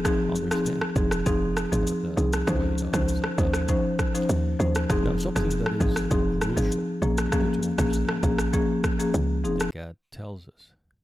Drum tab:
SH |x-xxx-xxx-xxx-xx|x-xxx-xxx-xxx-xx|x-xxx-xxx-xxx-xx|x-xxx-xxx-xxx-xx|
SD |r--r-r-r--r----r|r--r-r-r--r----r|r--r-r-r--r----r|r--r-r-r--r----r|
BD |o-----o-o-------|o--o--o-o-o-----|o-----o-o-------|o--o--o-o-o-----|